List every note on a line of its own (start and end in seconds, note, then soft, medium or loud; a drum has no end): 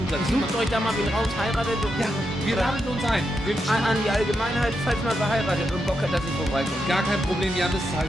0.07 0.27 C2 loud
0.07 0.27 C3 loud
0.07 kick loud
0.07 china medium
0.27 0.65 C#2 loud
0.27 0.66 C#3 loud
0.27 kick loud
0.48 snare loud
0.48 china medium
0.66 0.85 A1 medium
0.66 0.85 A2 loud
0.66 0.85 A4 medium
0.66 kick loud
0.86 1.04 G1 medium
0.86 1.05 G2 loud
0.86 1.05 B4 medium
0.86 snare medium
1.05 1.24 C#2 loud
1.05 1.24 C#3 medium
1.05 1.25 C#5 medium
1.05 floor tom medium
1.25 1.41 F#1 medium
1.25 1.43 F#2 medium
1.25 1.44 C#3 loud
1.25 1.44 F#3 loud
1.25 1.45 C#5 medium
1.25 kick loud
1.25 china medium
1.44 1.60 F#1 medium
1.44 1.53 F#2 medium
1.44 1.53 C#3 medium
1.44 1.67 D5 medium
1.54 1.63 F#2 medium
1.54 1.63 C#3 medium
1.54 kick medium
1.63 1.80 F#1 medium
1.63 1.81 F#2 medium
1.63 1.81 C#3 medium
1.63 1.86 C#5 medium
1.63 china medium
1.83 1.99 C#2 medium
1.83 1.92 F#2 medium
1.83 1.91 C#3 medium
1.83 2.04 B4 medium
1.83 kick medium
1.92 2.00 F#2 medium
1.92 2.01 C#3 medium
2.02 2.19 F#2 medium
2.02 2.18 F#2 medium
2.02 2.20 C#3 medium
2.02 2.63 A4 loud
2.02 snare loud
2.02 china medium
2.21 2.38 F#1 medium
2.21 2.30 F#2 medium
2.21 2.29 C#3 medium
2.31 2.39 F#2 medium
2.31 2.40 C#3 medium
2.40 2.57 F#1 loud
2.40 2.48 F#2 medium
2.40 2.49 C#3 medium
2.40 china medium
2.50 2.59 F#2 medium
2.50 2.59 C#3 medium
2.60 2.76 F#1 loud
2.60 2.69 F#2 medium
2.60 2.69 C#3 medium
2.60 2.96 C#5 medium
2.60 kick medium
2.70 2.78 F#2 medium
2.70 2.79 C#3 medium
2.79 2.96 F#1 medium
2.79 2.97 F#2 medium
2.79 2.97 C#3 medium
2.79 kick loud
2.79 china medium
2.98 3.16 F#1 medium
2.98 3.08 F#2 medium
2.98 3.08 C#3 medium
2.98 3.19 B4 medium
3.08 3.17 F#2 medium
3.08 3.18 C#3 medium
3.08 kick medium
3.18 3.35 F#1 loud
3.18 3.36 F#2 medium
3.18 3.36 C#3 medium
3.18 3.72 A4 medium
3.18 china medium
3.37 3.54 C#2 medium
3.37 3.47 F#2 medium
3.37 3.47 C#3 medium
3.37 kick medium
3.48 3.55 F#2 medium
3.48 3.56 C#3 medium
3.57 3.74 F#2 medium
3.57 3.73 F#2 medium
3.57 3.74 C#3 medium
3.57 snare loud
3.57 china medium
3.75 3.93 C2 medium
3.75 3.84 F#2 medium
3.75 3.83 C#3 medium
3.75 4.16 G#4 medium
3.85 3.95 F#2 medium
3.85 3.94 C#3 medium
3.95 4.12 C#2 medium
3.95 4.04 C#3 loud
3.95 4.04 G#3 loud
3.95 4.04 C#4 loud
3.95 china medium
4.05 4.14 C#3 medium
4.05 4.13 G#3 medium
4.14 4.31 F2 loud
4.14 4.23 C#3 medium
4.14 4.23 G#3 medium
4.14 4.53 B4 medium
4.14 kick medium
4.24 4.32 C#3 medium
4.24 4.33 G#3 medium
4.32 4.50 F#1 medium
4.32 4.51 F#2 medium
4.32 4.52 C#3 medium
4.32 4.52 F#3 loud
4.32 kick loud
4.32 china medium
4.53 4.69 F#1 medium
4.53 4.62 F#2 medium
4.53 4.61 C#3 medium
4.53 4.72 C#5 medium
4.63 4.70 F#2 medium
4.63 4.71 C#3 medium
4.63 kick medium
4.71 4.89 F#1 medium
4.71 4.89 F#2 medium
4.71 4.90 C#3 medium
4.71 4.90 D5 loud
4.71 china medium
4.91 5.08 C#2 medium
4.91 5.00 F#2 medium
4.91 4.99 C#3 medium
4.91 4.96 C#5 medium
4.91 kick medium
5.01 5.08 F#2 medium
5.01 5.09 C#3 medium
5.09 5.28 F#2 medium
5.09 5.28 C#3 medium
5.09 5.39 B4 loud
5.09 snare loud
5.09 china medium
5.31 5.47 F#1 medium
5.31 5.39 F#2 medium
5.31 5.40 C#3 medium
5.39 5.50 F#2 medium
5.39 5.50 C#3 medium
5.39 5.67 C#5 loud
5.49 5.66 F#1 loud
5.49 5.59 F#2 medium
5.49 5.58 C#3 medium
5.49 china medium
5.59 5.69 F#2 medium
5.59 5.68 C#3 medium
5.69 5.85 F#1 loud
5.69 5.78 F#2 medium
5.69 5.78 C#3 medium
5.69 6.07 D5 medium
5.69 kick loud
5.79 5.88 F#2 medium
5.79 5.89 C#3 medium
5.88 6.05 F#1 medium
5.88 6.06 F#2 medium
5.88 6.07 C#3 loud
5.88 kick loud
5.88 china medium
6.07 6.24 F#1 medium
6.07 6.18 F#2 medium
6.07 6.18 C#3 medium
6.07 7.27 C#5 loud
6.17 6.27 F#2 medium
6.17 6.28 C#3 medium
6.17 kick medium
6.27 6.44 F#1 medium
6.27 6.45 F#2 medium
6.27 6.45 C#3 medium
6.27 china medium
6.46 6.63 D2 loud
6.46 6.57 F#2 medium
6.46 6.56 C#3 medium
6.46 kick medium
6.58 6.67 F#2 medium
6.58 6.66 C#3 medium
6.66 6.83 C#2 medium
6.66 6.85 C#3 loud
6.66 6.84 G#3 loud
6.66 6.85 C#4 loud
6.66 snare loud
6.66 china medium
6.86 7.02 C#2 medium
6.86 6.95 C#3 medium
6.86 6.95 G#3 medium
6.96 7.04 C#3 medium
6.96 7.05 G#3 medium
7.04 7.21 C#2 medium
7.04 7.13 C#3 medium
7.04 7.13 G#3 loud
7.04 7.14 C#4 loud
7.04 china medium
7.14 7.23 C#3 medium
7.14 7.22 G#3 medium
7.24 7.40 G2 loud
7.24 7.32 C#3 medium
7.24 7.32 G#3 medium
7.24 7.42 G#5 loud
7.24 kick medium
7.33 7.42 C#3 medium
7.33 7.43 G#3 medium
7.43 7.60 F#1 medium
7.43 7.61 F#2 loud
7.43 7.61 C#3 loud
7.43 7.61 F#3 loud
7.43 7.62 F#5 loud
7.43 kick loud
7.43 china medium
7.43 crash loud
7.62 7.79 F#1 medium
7.62 7.70 F#2 medium
7.62 7.71 C#3 medium
7.62 7.80 A5 loud
7.72 7.80 F#2 medium
7.72 7.81 C#3 medium
7.72 kick medium
7.81 7.98 F#1 medium
7.81 7.99 F#2 medium
7.81 7.99 C#3 medium
7.81 8.00 A5 loud
7.81 china medium
8.01 8.07 C#2 medium
8.01 8.07 F#2 medium
8.01 8.07 C#3 medium
8.01 8.07 F#5 loud
8.01 kick medium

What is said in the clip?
unser Thema. Sucht euch da mal wen raus, heiratet Ja, wir ladet uns ein. An, an die Allgemeinheit, falls mal wer heiratet und Bock hat, dass ich vorbeikomme. Gar kein Problem, Janis, zahl